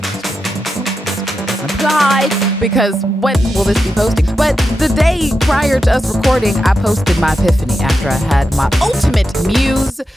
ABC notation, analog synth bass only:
X:1
M:4/4
L:1/16
Q:1/4=145
K:none
V:1 name="Analog synth bass" clef=bass
z G,,, G,,, G,,, z G,,, G,,, G,,, z G,,, G,,, G,,, z A,,, A,,, A,,, | z D,,, D,,, D,,, z ^C,, C,, C,, z8 | z A,,, A,,, A,,, z A,,, A,,, A,,, z A,,, A,,, A,,, z A,,, A,,, A,,, | z E,,, E,,, E,,, z D,, D,, D,, z A,,, A,,, A,,, z A,,, A,,, A,,, |
z G,,, G,,, G,,, z G,,, G,,, G,,, z G,,, G,,, G,,, z A,,, A,,, A,,, | z D,,, D,,, D,,, z ^C,, C,, C,, z G,,, G,,, G,,, z A,,, A,,, A,,, |]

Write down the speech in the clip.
yesterday. Well, yesterday doesn't apply because when will this be posting? But the day prior to us recording, I posted my epiphany after I had my ultimate muse